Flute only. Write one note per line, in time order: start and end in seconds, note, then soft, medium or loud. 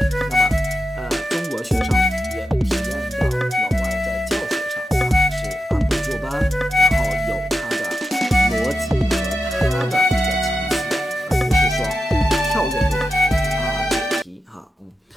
0.11 0.30 B4 medium
0.31 0.50 F#5 loud
0.51 1.07 E5 medium
1.11 1.67 D5 medium
1.71 1.90 F#5 medium
1.91 2.10 F#5 loud
2.11 2.44 E5 medium
2.71 3.09 D5 medium
3.11 3.30 C#5 medium
3.31 3.50 B4 medium
3.51 3.70 F#5 loud
3.71 4.27 E5 medium
4.31 4.87 D5 medium
4.91 5.10 F#5 medium
5.11 5.30 F#5 loud
5.31 5.87 E5 medium
5.91 6.29 D5 medium
6.31 6.50 C#5 medium
6.51 6.70 B4 medium
6.71 6.90 F#5 loud
6.91 7.47 E5 medium
7.51 8.07 D5 medium
8.11 8.30 F#5 medium
8.31 8.50 F#5 loud
8.51 8.84 E5 medium
9.11 9.49 D5 medium
9.51 9.70 C#5 loud
9.71 9.90 B4 medium
9.91 10.10 F#5 loud
10.11 10.67 E5 medium
10.71 11.27 D5 medium
11.31 11.50 F#5 medium
11.51 11.70 F#5 loud
11.71 12.27 E5 medium
12.31 12.69 D5 medium
12.71 12.90 C#5 medium
12.91 13.10 B4 medium
13.11 13.30 F#5 loud
13.31 13.87 E5 medium
13.91 14.22 D5 medium